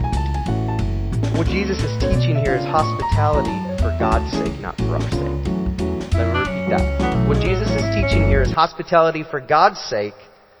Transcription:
0.00 0.12 B1 medium
0.00 0.40 E3 medium
0.00 0.40 A3 medium
0.00 0.40 C#4 medium
0.00 0.40 F#4 medium
0.00 0.14 G#5 loud
0.00 kick medium
0.12 0.45 C#2 loud
0.12 hi-hat pedal medium
0.12 ride medium
0.17 0.35 A5 medium
0.34 0.46 G#5 medium
0.34 ride soft
0.46 0.78 A1 medium
0.46 1.39 E3 medium
0.46 1.39 A3 medium
0.46 1.39 C#4 medium
0.46 1.39 F#4 medium
0.46 0.68 F#5 medium
0.46 ride medium
0.68 0.75 A5 medium
0.79 1.11 F#1 medium
0.79 ride medium
1.12 1.45 A1 loud
1.12 hi-hat pedal medium
1.23 snare medium
1.34 snare medium
1.45 1.78 D2 medium
1.45 1.65 D3 medium
1.45 1.66 A3 medium
1.45 1.66 C4 medium
1.45 1.66 F#4 medium
1.45 kick medium
1.45 crash medium
1.69 1.80 A4 medium
1.79 2.11 A2 medium
1.79 snare soft
1.79 hi-hat pedal soft
1.79 ride medium
1.84 2.02 B4 medium
2.00 2.12 D3 medium
2.00 2.12 A3 medium
2.00 2.12 C4 medium
2.00 2.12 F#4 medium
2.00 2.13 C#5 loud
2.00 kick medium
2.00 ride medium
2.11 2.44 B2 loud
2.11 hi-hat pedal medium
2.16 2.35 D5 medium
2.35 2.46 E5 medium
2.45 2.77 C#3 medium
2.45 2.97 B3 medium
2.45 2.97 C#4 medium
2.45 2.96 D4 medium
2.45 2.97 F4 medium
2.45 2.68 F5 medium
2.45 ride medium
2.69 2.80 A5 medium
2.77 2.98 A2 medium
2.77 hi-hat pedal medium
2.77 ride medium
2.82 3.01 C#6 loud
2.99 3.13 A#5 loud
2.99 muted upright bass stroke soft
2.99 ride medium
3.11 3.31 G#2 loud
3.11 hi-hat pedal medium
3.11 ride medium
3.16 3.35 B5 loud
3.33 3.45 E3 medium
3.33 3.45 A3 medium
3.33 3.45 C#4 medium
3.33 3.45 F#4 medium
3.33 3.46 A#5 loud
3.33 muted upright bass stroke soft
3.33 kick medium
3.33 ride soft
3.45 3.78 F#2 medium
3.45 3.67 A5 medium
3.45 ride medium
3.64 3.66 C5 medium
3.69 3.80 C#5 medium
3.78 4.11 E2 medium
3.78 hi-hat pedal medium
3.78 ride medium
3.82 4.01 E5 medium
4.00 4.11 E3 medium
4.00 4.11 A3 medium
4.00 4.11 C#4 medium
4.00 4.11 F#4 loud
4.00 4.32 A5 loud
4.12 4.31 D2 loud
4.12 hi-hat pedal medium
4.12 ride medium
4.33 4.44 E3 medium
4.33 4.44 A3 medium
4.33 4.45 C#4 medium
4.33 4.45 G#4 medium
4.33 muted upright bass stroke soft
4.33 snare medium
4.33 ride soft
4.45 4.65 C#2 medium
4.45 ride medium
4.66 muted upright bass stroke soft
4.78 5.11 A1 medium
4.78 4.98 E3 medium
4.78 4.98 A3 medium
4.78 4.98 C#4 medium
4.78 4.98 F#4 medium
4.78 ride medium
4.99 snare soft
5.12 5.44 C#2 loud
5.12 5.31 D3 medium
5.12 5.31 B3 medium
5.12 5.31 C#4 medium
5.12 5.31 F4 medium
5.12 hi-hat pedal medium
5.12 ride medium
5.45 5.77 F#2 medium
5.45 5.64 E3 medium
5.45 5.64 F#3 medium
5.45 5.64 A3 medium
5.45 5.64 C#4 medium
5.45 5.64 F#4 medium
5.45 ride medium
5.66 kick soft
5.78 5.98 E2 medium
5.78 5.98 E3 medium
5.78 5.98 F#3 medium
5.78 5.98 A3 medium
5.78 5.98 C#4 medium
5.78 5.98 F#4 medium
5.78 hi-hat pedal soft
5.78 ride medium
5.99 muted upright bass stroke soft
5.99 snare soft
6.11 6.44 F2 medium
6.11 6.33 E4 medium
6.11 hi-hat pedal medium
6.11 ride medium
6.34 6.49 D4 medium
6.45 6.77 F#2 medium
6.45 7.01 C#4 medium
6.45 ride medium
6.66 6.77 E3 medium
6.66 6.77 F#3 medium
6.66 6.77 A3 medium
6.66 6.77 C#4 medium
6.66 6.77 F#4 medium
6.78 7.11 C#2 medium
6.78 hi-hat pedal medium
6.78 ride medium
6.99 7.42 E3 medium
6.99 7.42 F#3 medium
6.99 7.42 A3 medium
6.99 7.17 B3 medium
6.99 7.42 C#4 medium
6.99 7.42 F#4 medium
6.99 snare medium
6.99 ride soft
7.12 7.44 B1 medium
7.12 7.37 A3 medium
7.12 ride medium
7.33 7.49 G#3 medium
7.33 snare soft
7.45 7.77 A1 medium
7.45 7.61 F#3 medium
7.45 ride medium
7.59 7.72 A3 medium
7.66 7.77 E3 medium
7.66 7.77 F#3 medium
7.66 7.77 A3 medium
7.66 7.77 C#4 medium
7.66 7.77 F#4 medium
7.66 snare soft
7.70 7.84 C#4 medium
7.78 8.10 G#1 medium
7.78 hi-hat pedal soft
7.78 ride medium
7.82 8.01 E4 medium
7.99 8.43 C#4 medium
7.99 kick medium
8.11 8.43 F#1 medium
8.11 8.31 E3 medium
8.11 8.31 F#3 medium
8.11 8.31 A3 medium
8.11 8.31 C#4 medium
8.11 8.31 A4 medium
8.11 hi-hat pedal medium
8.11 ride medium
8.32 kick medium
8.44 8.54 A1 medium
8.44 8.54 E3 medium
8.44 8.54 F#3 medium
8.44 8.54 A3 medium
8.44 8.54 C#4 medium
8.44 8.54 F#4 medium
8.44 ride medium

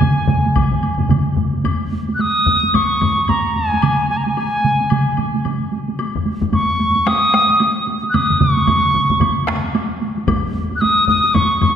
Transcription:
0.00 1.10 G#5 medium
0.00 taiko low-mid medium
0.00 taiko mid loud
0.00 taiko high medium
0.00 high woodblock soft
0.27 taiko low-mid loud
0.27 taiko mid medium
0.27 taiko high soft
0.46 taiko high soft
0.55 taiko medium
0.55 taiko low-mid medium
0.55 taiko mid medium
0.55 taiko high medium
0.55 high woodblock soft
0.72 taiko low-mid medium
0.72 taiko mid medium
0.83 taiko high soft
0.83 high woodblock soft
0.98 taiko low-mid medium
0.98 taiko mid medium
0.98 taiko high soft
1.09 taiko low-mid medium
1.09 taiko mid loud
1.09 taiko high medium
1.09 high woodblock soft
1.37 taiko low-mid medium
1.37 taiko mid medium
1.37 taiko high soft
1.54 taiko high soft
1.64 taiko low-mid medium
1.64 taiko high medium
1.64 high woodblock soft
1.92 taiko high soft
2.08 taiko high soft
2.15 2.22 F#6 medium
2.19 2.77 D#6 medium
2.19 taiko high medium
2.19 high woodblock soft
2.47 taiko low-mid medium
2.47 taiko high soft
2.63 taiko high soft
2.74 3.31 C#6 medium
2.74 taiko low-mid medium
2.74 taiko high medium
2.74 high woodblock soft
3.01 taiko low-mid medium
3.01 taiko high soft
3.01 high woodblock soft
3.18 taiko high soft
3.28 3.58 A#5 medium
3.28 taiko low-mid medium
3.28 taiko high medium
3.28 high woodblock soft
3.56 4.09 G#5 medium
3.56 taiko high soft
3.72 taiko high soft
3.82 taiko mid medium
3.82 taiko high medium
3.82 high woodblock soft
4.10 4.19 G#5 medium
4.10 taiko high soft
4.17 4.25 A#5 medium
4.24 5.18 G#5 medium
4.24 taiko high soft
4.37 taiko high medium
4.37 high woodblock soft
4.64 taiko mid medium
4.64 taiko high soft
4.80 taiko high soft
4.90 taiko mid medium
4.90 taiko high medium
4.90 high woodblock soft
5.17 taiko mid medium
5.17 taiko high soft
5.17 high woodblock soft
5.34 taiko high soft
5.45 taiko mid medium
5.45 taiko high medium
5.45 high woodblock soft
5.72 taiko high soft
5.88 taiko high soft
5.99 taiko high medium
5.99 high woodblock soft
6.15 taiko low-mid medium
6.26 taiko high soft
6.42 taiko low-mid medium
6.42 taiko high soft
6.52 7.08 C#6 medium
6.52 taiko low-mid medium
6.52 taiko high medium
6.52 high woodblock soft
6.79 taiko high medium
6.96 taiko high soft
7.06 7.88 D#6 medium
7.06 taiko rim medium
7.06 taiko high medium
7.06 high woodblock soft
7.33 taiko rim medium
7.33 taiko high medium
7.33 high woodblock soft
7.50 taiko high soft
7.60 taiko high medium
7.60 high woodblock soft
7.87 taiko high medium
8.03 taiko high soft
8.10 8.16 F#6 medium
8.14 8.42 D#6 medium
8.14 taiko low-mid medium
8.14 taiko mid medium
8.14 taiko high medium
8.14 high woodblock medium
8.30 taiko low-mid medium
8.30 taiko mid medium
8.40 9.48 C#6 medium
8.40 taiko low-mid medium
8.40 taiko mid medium
8.40 taiko high medium
8.57 taiko high soft
8.67 taiko low-mid medium
8.67 taiko mid medium
8.67 taiko high medium
8.67 high woodblock soft
8.94 taiko low-mid medium
8.94 taiko mid medium
8.94 taiko high medium
9.10 taiko low-mid medium
9.10 taiko mid medium
9.10 taiko high medium
9.20 taiko low-mid medium
9.20 taiko mid medium
9.20 taiko high medium
9.20 high woodblock soft
9.47 taiko rim medium
9.47 taiko high soft
9.64 taiko high soft
9.75 taiko high medium
9.75 high woodblock soft
10.01 taiko high medium
10.17 taiko high soft
10.28 taiko loud
10.28 taiko low-mid medium
10.28 taiko high medium
10.28 high woodblock medium
10.55 taiko high soft
10.71 taiko high soft
10.76 10.82 F#6 medium
10.81 11.07 D#6 medium
10.81 taiko high medium
10.81 high woodblock soft
11.08 11.36 D#6 medium
11.08 taiko low-mid medium
11.08 taiko high medium
11.24 taiko high soft
11.34 11.60 C#6 medium
11.34 taiko low-mid loud
11.34 taiko high medium
11.34 high woodblock soft
11.61 11.76 C#6 medium
11.61 taiko low-mid loud
11.61 taiko high medium
11.61 high woodblock soft

